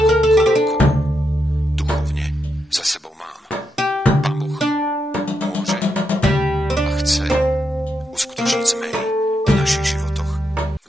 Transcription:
Already playing: upright bass D2
0.09 oud A#4
0.23 oud A4
0.37 oud G4 A4
0.46 oud C4 G4
0.55 oud D4
0.80 upright bass D2, riq, frame drum, darbuka dum
1.88 riq, darbuka tek, frame drum
2.44 riq, darbuka ka
3.51 riq, darbuka tek, frame drum
3.78 oud G4
4.06 upright bass D3, riq, frame drum, darbuka dum
4.60 oud D4, riq
5.14 riq, darbuka tek, frame drum
5.28 riq
5.41 riq, darbuka ka
5.55 riq
5.68 riq, darbuka tek
5.82 riq
5.96 riq, darbuka ka
6.09 riq
6.22 upright bass D2, oud G3, riq, frame drum, darbuka dum
6.70 oud C4
6.77 oud D4
7.30 oud C4, riq, darbuka tek, frame drum
7.87 riq
8.38 oud A#3
8.45 oud C4
8.52 oud A#3
8.93 oud A3, riq, darbuka tek, frame drum
9.47 upright bass D2, oud G3, riq, frame drum, darbuka dum
10.03 darbuka ka
10.57 riq, darbuka tek, frame drum

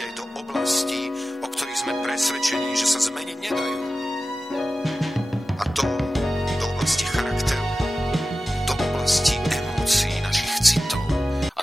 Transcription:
Already playing: grand piano A#3 F#4 G#4 D#5, violin section A#5
0.55 grand piano C#4 F4 B4 D#5
0.62 grand piano F#4
1.56 violin section G#5
1.86 grand piano C#4 F#4 B4 D#5
2.21 violin section B5
2.52 grand piano C#4 F#4 B4 D#5
3.50 grand piano C#4 F#4 B4 D#5, violin section C#6
3.80 violin section B5
3.87 violin section A#5
4.21 violin section B5
4.50 grand piano C#4 F#4 B4 D5
4.55 grand piano D#5, violin section G#5
4.84 snare
5.01 snare
5.16 high tom
5.33 high tom
5.49 mid tom
5.66 mid tom
5.82 grand piano C#4 F#4 B4 D#5, floor tom
5.99 floor tom
6.15 fingered electric bass F#1, grand piano A#3 F#4 G#4 D5, violin section F#4 F#5, kick, closed hi-hat, muted conga
6.19 grand piano D#5, violin section A#5
6.47 closed hi-hat, muted conga
6.81 clean electric guitar G#4 A#4 D#5, violin section C#6, snare, closed hi-hat, high conga
7.14 grand piano A#3 F#4 G#4 D#5, violin section A#5, muted fingered electric bass stroke, kick, closed hi-hat
7.31 fingered electric bass G#1
7.46 kick, closed hi-hat, muted conga
7.80 grand piano A#3 F#4 G#4 D#5, muted fingered electric bass stroke, kick, closed hi-hat
7.98 fingered electric bass F1
8.13 clean electric guitar G#4 A#4 D#5, snare, closed hi-hat, high conga
8.31 high conga
8.46 fingered electric bass G1, closed hi-hat
8.79 fingered electric bass F#1, grand piano A#3 F#4 G#4 D#5, closed hi-hat, muted conga
9.11 closed hi-hat, muted conga
9.16 violin section G#5
9.28 kick
9.43 clean electric guitar G#4 A#4 D#5, snare, closed hi-hat, high conga
9.78 grand piano A#3 F#4 G#4 D#5, muted fingered electric bass stroke, kick, snare, closed hi-hat
9.94 fingered electric bass G#1
10.10 violin section G#5, closed hi-hat, muted conga
10.43 muted fingered electric bass stroke, closed hi-hat
10.60 fingered electric bass A#1
10.76 clean electric guitar G#4 A#4 D#5, violin section B5, snare, closed hi-hat, high conga
10.93 fingered electric bass G#1, high conga
11.09 fingered electric bass C#2, grand piano C#4 F#4 B4 D#5, violin section G#4 G#5, kick, closed hi-hat
11.42 closed hi-hat, muted conga

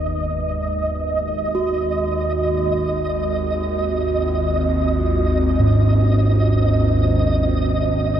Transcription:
Already playing: synth drone G#1 D#2, analog synth pad G#3 B3 D#4 B4, synth texture D#5
1.55 singing bowl F#4
3.10 analog synth pad C4
3.31 analog synth pad F4
5.27 analog synth pad C5
5.59 singing bowl G#2

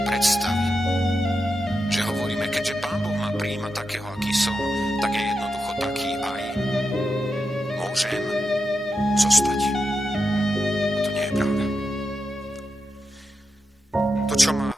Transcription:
Already playing: grand piano C#2 F4 G#4 C#5
0.06 violin G#5
0.46 grand piano F#1, violin F#5
0.85 grand piano C#4 A#4 C#5
1.25 violin F5
1.67 grand piano G#1, violin D#5
2.09 grand piano C#4 G#4 C#5
2.91 grand piano G#1
3.33 grand piano D#4 G#4 C5
4.17 grand piano C#2, violin A#5
4.58 grand piano C#4 G#4 C#5
4.98 violin G#5
5.37 violin F5
5.77 grand piano C#4 G#4 C#5
6.19 violin F#5
6.27 violin F5
6.38 violin D#5
6.49 violin F5
6.55 grand piano C2, violin D#5
6.94 grand piano D#4 F#4 G#4, violin C5
7.32 violin C#5
7.70 violin D#5
8.11 grand piano D#4 F#4 G#4
8.96 grand piano C#2, violin G#5
9.36 grand piano C#4 F4 G#4
9.75 violin F#5
10.14 grand piano G#1, violin D#5
10.55 grand piano C4 F#4 G#4
11.30 grand piano C#2 C#4 F4 G#4
11.36 violin C#5
13.94 grand piano C#2 C#5 F5 A#5
14.34 grand piano G#3 C#4 G#4

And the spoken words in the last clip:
predstavy. Že hovoríme, keďže Pán Boh ma príjma takého, aký som, tak je jednoducho taký aj, môžem zostať. A to nie je pravda. To, čo ma